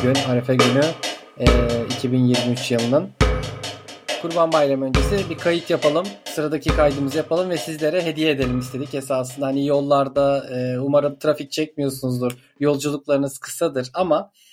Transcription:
0.15 closed hi-hat medium
0.59 cross-stick medium
0.59 closed hi-hat medium
0.82 closed hi-hat medium
1.03 closed hi-hat medium
1.47 kick loud
1.47 cross-stick loud
1.47 closed hi-hat loud
1.69 closed hi-hat soft
1.90 closed hi-hat medium
2.34 closed hi-hat medium
2.57 closed hi-hat soft
2.79 closed hi-hat medium
3.21 kick loud
3.21 cross-stick loud
3.21 closed hi-hat medium
3.43 closed hi-hat medium
3.63 closed hi-hat medium
3.88 closed hi-hat soft
4.09 closed hi-hat medium
4.31 closed hi-hat medium
4.52 closed hi-hat medium
4.95 kick loud
4.95 cross-stick loud
4.95 closed hi-hat loud
5.18 closed hi-hat soft
5.38 open hi-hat soft
5.82 closed hi-hat medium
6.05 closed hi-hat soft
6.26 closed hi-hat medium
6.68 kick loud
6.68 cross-stick loud
6.68 closed hi-hat loud
6.90 closed hi-hat medium
7.11 closed hi-hat medium
7.36 closed hi-hat soft
7.56 closed hi-hat medium
7.79 closed hi-hat soft
8.00 closed hi-hat medium
8.42 kick loud
8.42 cross-stick loud
8.42 closed hi-hat loud
8.65 closed hi-hat soft
8.86 closed hi-hat medium
9.07 closed hi-hat soft
9.30 closed hi-hat medium
9.52 closed hi-hat medium
9.74 closed hi-hat medium
9.95 closed hi-hat soft
10.16 kick loud
10.16 cross-stick loud
10.16 closed hi-hat medium
10.38 closed hi-hat medium
10.58 closed hi-hat medium
11.03 closed hi-hat medium
11.26 closed hi-hat soft
11.46 closed hi-hat medium
11.69 closed hi-hat soft
11.90 kick loud
11.90 snare medium
12.13 snare soft
12.34 snare medium
12.56 snare medium

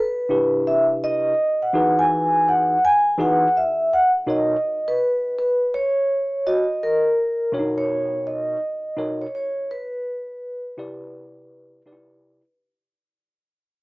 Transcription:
0.00 0.69 B4 medium
0.29 1.32 C3 medium
0.29 1.33 D4 medium
0.29 1.33 E4 medium
0.29 1.33 G4 medium
0.29 1.33 B4 medium
0.67 0.83 E5 loud
1.04 1.63 D#5 loud
1.62 1.99 F#5 medium
1.73 2.77 E3 medium
1.73 2.77 D#4 medium
1.73 2.77 F#4 medium
1.73 2.78 G#4 medium
1.73 2.78 B4 medium
1.99 2.49 G#5 loud
2.48 2.81 F#5 loud
2.85 3.21 G#5 loud
3.18 3.46 E3 medium
3.18 3.47 D#4 medium
3.18 3.47 F#4 medium
3.18 3.47 G#4 medium
3.18 3.47 B4 medium
3.18 3.57 F#5 loud
3.57 3.90 E5 loud
3.93 4.09 F#5 loud
4.27 4.55 B2 medium
4.27 4.55 D#4 medium
4.27 4.55 F#4 medium
4.27 4.55 A#4 medium
4.27 4.56 C#5 medium
4.27 4.89 D#5 loud
4.88 5.33 B4 medium
5.39 5.74 B4 medium
5.74 6.48 C#5 loud
6.47 6.62 F#4 medium
6.47 7.00 D#5 medium
6.83 7.79 A#4 loud
7.52 8.55 B2 medium
7.52 7.61 D4 medium
7.52 8.56 F#4 medium
7.52 8.56 A#4 medium
7.52 8.56 C#5 medium
7.59 8.59 D#4 medium
7.78 8.28 C#5 loud
8.27 9.23 D#5 loud
8.97 9.25 B2 medium
8.97 9.25 D#4 medium
8.97 9.25 F#4 medium
8.97 9.26 A#4 medium
8.97 9.26 C#5 medium
9.22 9.27 C#5 medium
9.35 9.71 C#5 medium
9.71 12.55 B4 loud
10.77 11.81 C3 medium
10.77 11.81 E4 medium
10.77 11.81 G4 medium
10.77 11.81 B4 medium
10.77 11.82 D5 medium
11.85 12.40 C3 medium
11.85 11.94 D#4 medium
11.85 12.41 G4 medium
11.85 12.41 B4 medium
11.85 12.41 D5 medium
11.92 12.43 E4 medium

